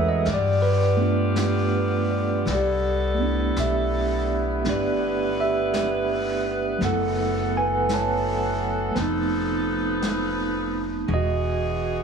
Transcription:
Already playing: upright bass E2, saxophone section E3 F#3 F#4 G#4, tine electric piano G#3 A3 C#4 E4 G#4 A4 A#4 B4 C#5 E5
0.08 tine electric piano D#5
0.25 upright bass G2, saxophone section D3 B3 F4 G4, brush sweep, snare
0.34 tine electric piano D5
0.62 tine electric piano B4
0.97 tine electric piano A3 B3 D4
1.02 tine electric piano F4
1.36 tine electric piano G4, brush sweep, snare, hi-hat pedal
1.74 tine electric piano B4
2.10 tine electric piano D5
2.45 upright bass C2, saxophone section D3 B3 E4 A4, brush sweep, snare
2.53 tine electric piano G4 D5
3.14 tine electric piano A3 B3
3.22 tine electric piano D4 E4
3.56 upright bass B1, tine electric piano E5, brush sweep, snare, hi-hat pedal
3.63 tine electric piano G4
4.64 upright bass G1, tine electric piano B3 D4, saxophone section B4, brush sweep, snare
4.69 tine electric piano G4 D5
5.40 tine electric piano G4 E5
5.74 brush sweep, snare, hi-hat pedal
6.78 upright bass F#1, saxophone section E3 F#4 A4, tine electric piano F#3 A3 B3, brush sweep, snare
6.83 tine electric piano E4 A4 F#5
7.57 tine electric piano B4 G#5
7.89 brush sweep, snare, hi-hat pedal
7.94 tine electric piano C#5 A5
8.91 saxophone section F3 B4, tine electric piano A3 B3
8.95 upright bass F1, tine electric piano C4, saxophone section D#4, brush sweep, snare
9.02 tine electric piano D#4
10.02 brush sweep, snare, hi-hat pedal
11.07 upright bass E1, saxophone section E3 F#4 G#4, brush sweep
11.14 tine electric piano F#4 D#5

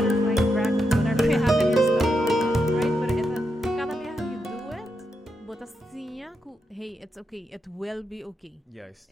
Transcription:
Already playing: kalimba G#3 A#4, nylon-string guitar G#4
0.10 kalimba C4
0.37 kalimba C5, cajon bass, cajon slap
0.65 kalimba C4
0.79 cajon slap
0.91 kalimba D#3 A#3, cajon bass
1.19 kalimba A#4, cajon slap
1.33 kalimba A#3
1.47 nylon-string guitar D#5, cajon bass
1.60 kalimba F#4, cajon slap
1.73 kalimba A#3, nylon-string guitar C5
1.88 kalimba A#4
2.00 kalimba D#4, nylon-string guitar A#4, cajon bass, cajon slap
2.27 kalimba A#4, nylon-string guitar A#4
2.41 kalimba A#3, cajon slap
2.55 kalimba D#3, cajon bass
2.68 kalimba F#4
2.82 kalimba A#3, cajon slap
3.09 kalimba F#4, cajon bass
3.24 cajon slap
3.36 kalimba A#3
3.63 kalimba F#4, nylon-string guitar F#4, cajon bass, cajon slap
3.91 kalimba A#3, nylon-string guitar D#4
4.04 cajon slap
4.18 kalimba G#3 C4, nylon-string guitar F4, cajon bass
4.45 nylon-string guitar F#4, kalimba C5
4.59 kalimba C4
4.71 cajon bass
4.86 kalimba A#4, cajon slap
4.99 kalimba C4
5.13 kalimba C5
5.26 kalimba D#4, nylon-string guitar G#4, cajon bass, cajon slap
5.53 nylon-string guitar F#4, kalimba A#4
5.67 kalimba A#3, cajon slap
5.74 nylon-string guitar A#4
5.80 kalimba D#3, nylon-string guitar F#4, cajon bass
5.95 kalimba F#4
6.08 kalimba A#3, cajon slap
6.22 cajon slap
6.35 kalimba F#4, cajon bass
6.49 cajon slap
6.62 kalimba A#3
6.76 cajon slap
6.89 kalimba F#4, cajon bass, cajon slap
7.17 kalimba A#3
7.30 cajon slap

